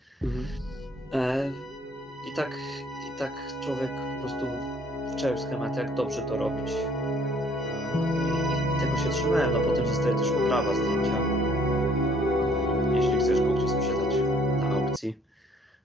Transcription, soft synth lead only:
0.22 G#4
0.72 F#4
1.21 F#4
1.70 G#4
2.18 G#4
4.10 F#4
4.57 G#4
5.08 A4
5.55 G#4
6.04 G#4
6.53 A4
7.00 G#4
8.91 A4
9.40 B4
9.88 B4
10.36 G4
11.33 F#4
11.81 G4
12.78 F#4
13.74 G4

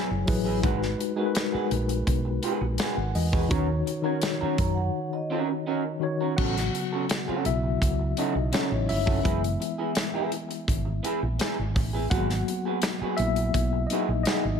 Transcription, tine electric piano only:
Already playing: F#3 E4 G#4 C#5
0.25 F#3 E4 G#4 B4
0.62 G#3 D#4 F#4 B4
1.15 G#3 D#4 F#4 A#4
1.26 B4
2.79 G#5
2.96 F#5
3.15 D#5
3.32 B4
3.47 D#3 D#4 F#4
3.52 C#5
4.02 D#3 D#4 F#4 C#5
5.99 D#3 D#4 F#4 C#5
6.36 C#3 F#3 B3 F#4 F#5
7.45 C#3 F#3 B3 E4 E5
8.19 D#4 D#5
8.54 C#4 C#5
8.89 E4 E5
9.24 E3 G#3 B3
12.10 F#3 A#3 B3 F#4 F#5
13.17 F#3 A#3 B3 E4 E5
13.87 D#4 D#5
14.23 D#5
14.28 D#4

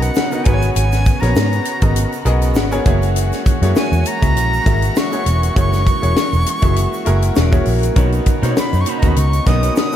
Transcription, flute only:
0.02 F#5
0.44 G#5
0.74 G#5
1.20 A#5
3.76 G#5
4.07 A#5
4.98 C#6
5.59 C#6
8.59 B5
8.81 C#6
8.89 B5
8.99 A#5
9.08 B5
9.18 C#6
9.47 D#6
9.77 D#6

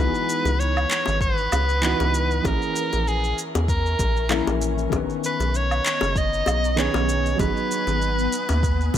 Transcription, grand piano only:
Already playing: E3 B3 D#4
0.00 F#4
1.81 E3 B3 D#4 F#4
2.42 E3 A#3
2.46 C#4 G#4
4.29 E3 A#3 C#4 E4
4.90 D#3 B3
4.94 C#4 B4
6.76 D#3 B3 C#4 G#4
7.35 F#3 B3 D#4
7.42 G#4

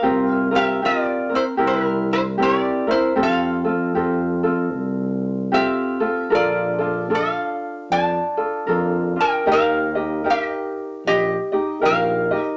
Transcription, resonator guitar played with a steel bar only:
Already playing: A#4 F5
0.32 E5
0.55 G4 E5
0.85 F4 D#5
1.04 D5
1.35 E4 C5
1.67 E4 B4
1.85 A#4
2.13 E4 C5
2.42 G4 C#5
2.62 D5
2.91 E4 C5
3.23 A4 F5
5.54 G4 E5
6.35 F4 D5
7.15 A4 F5
7.92 D5 A5
9.21 A#4 G5
9.52 A#4 F5
10.30 G4 D#5
11.07 G4 D#5
11.85 A#4 F5
12.44 D#5

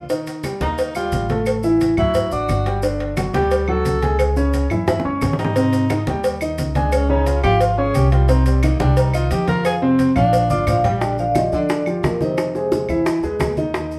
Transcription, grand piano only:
0.10 D#3 D#4 D#5
0.44 G3 G4 G5
0.61 A#3 A#4 A#5
0.96 G3 G4 G5
1.30 A3 A4 A5
1.64 E3 E4 E5
1.98 F#3 F#4 F#5
2.32 D4 D5 D6
2.66 G3 G4 G5
2.83 D3 D4 D5
3.17 F#3 F#4 F#5
3.34 G3 G4 G5
3.68 F#3 F#4 F#5
4.02 G#3 G#4 G#5
4.36 C#3 C#4 C#5
4.71 E3 E4 E5
5.05 C#4 C#5 C#6
5.39 G3 G4 G5
5.56 C3 C4 C5
5.90 D#3 D#4 D#5
6.07 G3 G4 G5
6.41 D#3 D#4 D#5
6.76 G#3 G#4 G#5
7.10 C#3 C#4 C#5
7.44 F3 F4 F5
7.78 C#4 C#5 C#6
8.11 G3 G4 G5
8.28 C3 C4 C5
8.63 D#3 D#4 D#5
8.80 G3 G4 G5
9.13 D#3 D#4 D#5
9.48 F3 F4 F5
9.82 C3 C4 C5
10.15 F3 F4 F5
10.50 D4 D5 D6
10.84 G3 G4 G5
11.01 D3 D4 D5
11.36 F3 F4 G4
11.53 D3 D4 D5
11.87 F3 F4 G4
12.21 D#3 D#4 D#5
12.55 G#3 G#4 C5
12.89 E3 E4 E5
13.23 G#3 G#4 B4
13.57 D#3 D#4 D#5
13.75 D#3 D#4 D#5

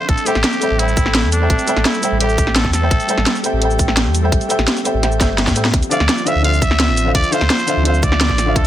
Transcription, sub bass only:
0.09 A1
0.35 A1
0.71 A1
0.97 A1
1.23 E2
1.50 A1
1.76 A1
2.12 A1
2.38 A1
2.65 E2
2.91 A1
3.17 A1
3.53 A1
3.79 A1
4.06 E2
4.32 A1
4.58 A1
4.94 A1
5.20 G1
5.47 A2
5.74 D2
6.00 D2
6.35 D2
6.62 D2
6.88 A1
7.15 D2
7.41 D2
7.77 D2
8.03 D2
8.29 A1
8.56 D2

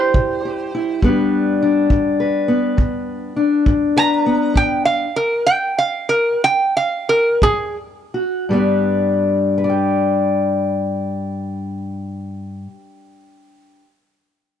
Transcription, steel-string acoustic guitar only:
Already playing: G3 E4 G4 C5
0.15 C3
0.45 G4
0.75 E4
1.02 G2 G3 B3 D4 B4
1.62 D4
1.91 G2
2.20 B4
2.48 B3
2.77 G2
3.36 D4
3.68 G2
3.96 B4
4.26 B3
4.54 G2
7.42 G#2
8.14 F#4
8.49 G2 G3
8.53 B3 D4 B4
9.58 B4
9.64 D5
9.69 G5

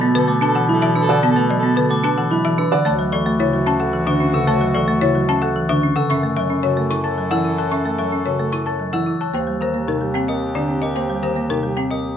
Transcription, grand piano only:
0.01 F#4
0.14 A4
0.41 B4
0.68 E4
0.96 B4
1.09 D5
1.36 B4
1.63 F#4
1.77 A4
2.04 B4
2.31 E4
2.58 B4
2.72 D5
2.85 C#5
3.12 A4
3.39 E4
3.52 F#4
3.80 A4
4.07 D4
4.34 A4
4.47 C#5
4.74 A4
5.01 E4
5.15 F#4
5.42 A4
5.69 D4
5.96 A4
6.09 E5
6.36 C#5
6.64 F#4
6.77 A4
7.04 C#5
7.31 E4
7.58 C#5
7.72 E5
7.99 C#5
8.26 F#4
8.40 A4
8.66 C#5
8.93 E4
9.21 C#5
9.34 C5
9.61 A#4
9.88 D#4
10.02 G4
10.29 A#4
10.56 D4
10.83 A#4
10.96 C5
11.23 A#4
11.50 D#4
11.64 G4
11.91 A#4

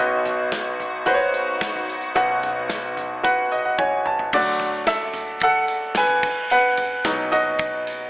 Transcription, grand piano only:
Already playing: B1 B2 F#4 B4 D#5
1.06 F#4 B4 C5
1.14 C#5
2.15 B1 B2 F#4 B4 F#5
3.23 F#4 B4 F#5
3.52 D#5
3.65 F#5
3.78 F#4 C#5 G#5
4.07 A5
4.33 D3 F#3 A3 F#4 D5
4.88 A4 E5
5.43 A4 F#5
5.97 B4 G#5
6.51 B4 F#5
7.05 B2 F#3 D#4
7.32 F#4 D#5

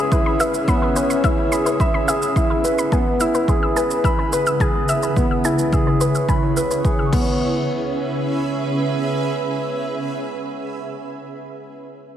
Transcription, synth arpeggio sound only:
0.12 B4
0.26 B5
0.40 E5
0.68 B5
0.82 B4
0.96 B4
1.10 B5
1.24 E5
1.52 B5
1.66 B4
1.80 B4
1.94 B5
2.08 E5
2.36 B5
2.50 B4
2.64 B4
2.79 B5
2.92 G#5
3.21 E6
3.35 B4
3.49 B4
3.63 E6
3.76 G#5
4.05 E6
4.19 B4
4.33 B4
4.47 E6
4.61 G#5
4.89 E6
5.03 B4
5.17 B4
5.31 E6
5.45 G#5
5.73 E6
5.87 B4
6.01 B4
6.15 E6
6.29 G#5
6.57 E6
6.71 B4
6.85 B4
6.99 E6
7.13 B4

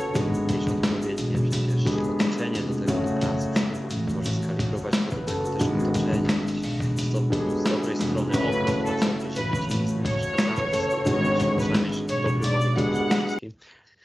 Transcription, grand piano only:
Already playing: A4 B4
0.01 F#4
0.14 D3 F#3 G#3 B3 F#4
1.85 D3 F#3 G#3 B3 G4
1.94 G#4
2.87 C#3 F#3 A3 C#4 F#4
5.11 B4
5.27 A4
5.46 F#4
5.59 D3 F#3 G#3 B3 F#4
7.30 D3 F#3 G#3 B3 G4
7.39 G#4
8.33 C#3 F#3 A3 C#4 F#4
10.56 B4
10.72 A4
10.92 F#4
11.05 D3 F#3 G#3 B3 F#4
12.76 D3 F#3 G#3 B3 G4
12.85 G#4

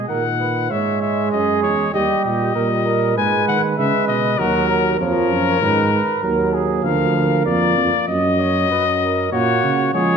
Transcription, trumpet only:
0.09 F#5
0.71 E5
1.02 E5
1.32 D#5
1.63 C#5
1.94 D#5
2.25 D#5
3.17 G#5
3.48 F#5
3.78 E5
4.08 D#5
4.39 A#4
5.00 A#4
6.84 F5
7.46 D5
8.08 D#5
9.32 C#5
9.94 C#5

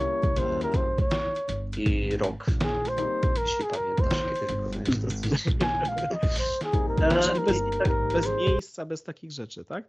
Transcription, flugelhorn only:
Already playing: C#5
0.38 C5
0.63 A#4
0.76 C5
1.00 C#5
2.64 G#4
2.88 C5
3.38 A#4
3.63 G#4
3.75 A#4
4.01 C5
5.63 G#5
5.88 F5
6.13 D#5
6.38 C5
6.63 G#4
6.89 A#4
7.14 C5
7.38 A#4
7.88 A#4
8.26 C5

